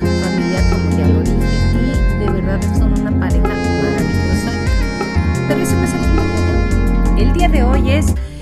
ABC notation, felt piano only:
X:1
M:4/4
L:1/8
Q:"Swing 16ths" 1/4=88
K:Bbdor
V:1 name="Felt piano" clef=bass
[F,A,C]3 [F,A,B,]4- [F,A,B,] | [D,A,C]3 [D,A,]4- [D,A,] | [D,A,C]3 [D,A,B,]4- [D,A,B,] |]